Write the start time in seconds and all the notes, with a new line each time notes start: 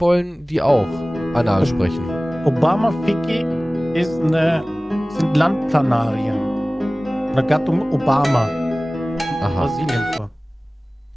0.68 E2 G#4
0.92 G#4
1.15 E3 G#4
1.38 B3
1.60 B2
1.86 G#4
2.09 E3
2.32 B3
2.56 E2 B4
2.80 G#4
3.02 E3 G#4
3.28 B3
3.50 B2
3.75 G#4
3.97 E2
4.20 F#2
4.44 G#2 F#4
4.67 D#4
4.90 G#3 F#4
5.15 C4
5.38 D#3
5.62 D#4
5.84 G#3
6.10 C4
6.32 G#2 F#4
6.56 D#4
6.80 G#3 F#4
7.05 C4
7.28 D#3
7.53 D#4
7.75 G#3
8.00 C4
8.23 E2 G#4 E5
8.48 B3
8.71 G#4
8.94 E3
9.17 B3 G#5
9.41 B2 G#4
9.89 G#4 F#5
10.10 E2 G#4 E5